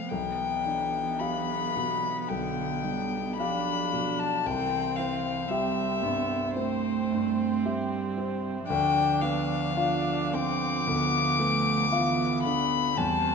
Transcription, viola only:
0.12 B3
3.39 D4
4.47 C4
5.51 C4
6.56 C4
8.70 D4
9.77 D4
10.33 C4
10.87 B3
11.39 A3
11.93 B3
12.97 C4

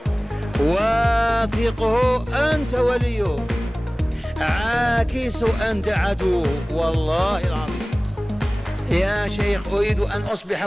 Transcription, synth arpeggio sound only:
0.06 G#3
0.30 G#4
0.43 G#3
0.55 G#4
0.79 D#4
0.92 G#4
1.04 G#3
1.29 G#4
1.41 G#3
1.53 G#4
1.78 D#4
1.90 G#4
2.02 A#3
2.27 A#4
2.39 A#3
2.52 A#4
2.76 F4
2.89 A#4
3.01 A#3
3.25 A#4
3.38 A#3
3.50 A#4
3.75 F4
3.87 A#4
3.99 D#4
4.24 D#5
4.36 D#4
4.48 D#5
4.73 A#4
4.85 D#5
4.97 D#4
5.22 D#5
5.34 D#4
5.47 D#5
5.71 A#4
5.84 D#5
5.96 A#3
6.20 A#4
6.33 A#3
6.45 A#4
6.70 F4
6.82 A#4
6.94 A#3
7.19 A#4
7.31 A#3
7.43 A#4
7.68 F4
7.80 A#4
7.93 G#3
8.17 G#4
8.29 G#3
8.42 G#4
8.66 D#4
8.79 G#4
8.91 G#3
9.16 G#4
9.28 G#3
9.40 G#4
9.65 D#4
9.77 G#4
9.89 G#3
10.14 G#4
10.26 G#3

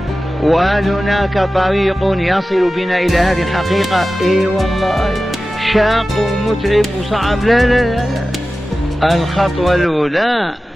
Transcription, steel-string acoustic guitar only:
3.09 A4
3.65 D5
4.22 C5
4.97 A4
6.09 C5
6.67 D5
7.23 C5
7.98 A#4
9.10 A#4
9.67 D5

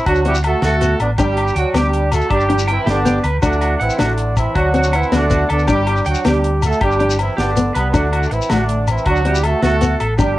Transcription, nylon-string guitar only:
0.25 C4
0.81 B3
1.19 D4
1.75 B3
2.50 D4
2.87 muted nylon-string guitar stroke
3.05 B3
3.43 D4
3.98 D4
4.74 C4
5.12 B3
5.30 B3
5.69 D4
6.25 B3
7.00 D4
7.57 B3
7.94 D4
8.50 A3
9.25 C4
9.63 B3
9.82 B3
10.18 D4

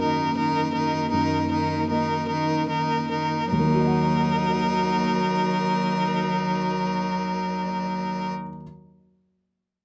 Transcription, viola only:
0.01 D#4
0.36 D#4
0.73 D#4
1.10 D#4
1.51 D#4
1.90 D#4
2.29 D#4
2.70 D#4
3.10 D#4
3.52 D#4

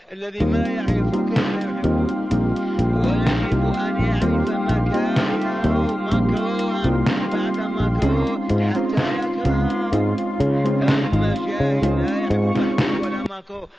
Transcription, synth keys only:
0.40 G3 A#3 C4 D#4 F4
1.12 G3 A#3 C4 D#4 F4
1.82 G3 A#3 C4 D#4 F4
2.30 G3 A#3 C4 D#4 F4
3.02 G3 A#3 C4 D#4 F4
3.50 G3 A#3 C4 D#4 F4
4.20 G3 A#3 C4 D#4 F4
4.93 G3 A#3 C4 D#4 F4
5.63 G3 A#3 C4 D#4 F4
6.11 G3 A#3 C4 D#4 F4
6.84 G3 A#3 C4 D#4 F4
7.31 G3 A#3 C4 D#4 F4
8.01 G#3 C4 C#4 D#4 F4
8.74 G#3 C4 C#4 D#4 F4
9.44 G#3 C4 C#4 D#4 F4
9.92 G#3 C4 C#4 D#4 F4
10.64 G#3 C4 C#4 D#4 F4
11.12 G#3 C4 C#4 D#4 F4
11.82 G#3 C4 C#4 D#4 F4
12.54 G#3 C4 C#4 D#4 F4

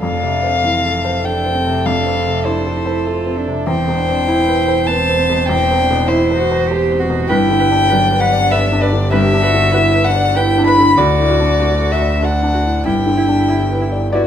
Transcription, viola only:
0.02 A4
3.66 C5
7.29 B4
7.59 B4
7.89 B4
8.21 B4
8.51 B4
8.81 B4
9.11 B4
9.42 B4
9.72 B4
10.04 B4
10.35 B4
10.67 B4
10.98 F#4
11.29 F#4
11.61 F#4
11.91 F#4
12.22 F#4
12.53 F#4
12.85 E4
13.17 E4
13.48 E4
13.81 E4
14.13 E4

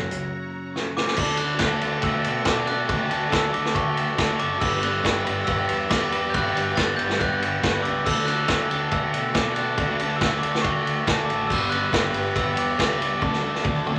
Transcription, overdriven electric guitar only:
Already playing: F#2 C#3 F#3 A#3 C#4 F#4
1.18 D3 D4 F#4 A4
1.39 D4 F#4 A4
1.61 D3 D4 F#4 A4
1.83 D4 F#4 A4
2.46 D3 D4 F#4 A4
2.69 D4 F#4 A4
2.89 D3 D4 F#4 A4
3.09 D4 F#4 A4
3.30 D3 D4 F#4 A4
3.52 D4 F#4 A4
4.18 D3 D4 F#4 A4
4.40 D4 F#4 A4
4.60 G3 B3 D4 B4
4.82 B3 D4 B4
5.03 G3 B3 D4 B4
5.25 B3 D4 B4
5.90 G3 B3 D4 B4
6.13 B3 D4 B4
6.34 G3 B3 D4 B4
6.55 B3 D4 B4
6.77 G3 B3 D4 B4
7.00 B3 D4 B4
7.63 G3 B3 D4 B4
7.85 B3 D4 B4
8.05 D3 D4 F#4 A4
8.27 D4 F#4 A4
8.48 D3 D4 F#4 A4
8.70 D4 F#4 A4
9.35 D3 D4 F#4 A4
9.56 D4 F#4 A4
9.78 D3 D4 F#4 A4
10.00 D4 F#4 A4
10.22 D3 D4 F#4 A4
10.43 D4 F#4 A4
11.07 D3 D4 F#4 A4
11.28 D4 F#4 A4
11.49 G3 B3 D4 B4
11.71 B3 D4 B4
11.91 G3 B3 D4 B4
12.14 B3 D4 B4
12.78 G3 B3 D4 B4
12.99 B3 D4 B4
13.20 D3 D4 F#4 A4
13.42 D4 F#4 A4
13.64 D3 D4 F#4 A4
13.87 D4 F#4 A4

